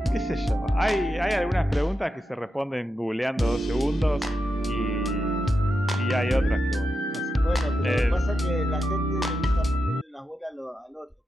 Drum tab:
CC |----------------|x---------------|----------------|
HH |x-x-x-x---------|x-x-x-x-x-x-x-x-|x-x-x-x-x-x-x-x-|
CP |----x-----------|----x-------x---|----x-------x---|
SD |--------o-------|-------------r--|-------------r--|
BD |o-oo---oo-------|o--o------o---o-|---o--o------o--|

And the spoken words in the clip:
¿Qué sé yo? Hay, hay algunas preguntas que se responden googleando dos segundos y, y hay otras que, bueno, no sé. Bueno, pero Eh. pasa que la gente le gusta romperle las bolas al, al otro.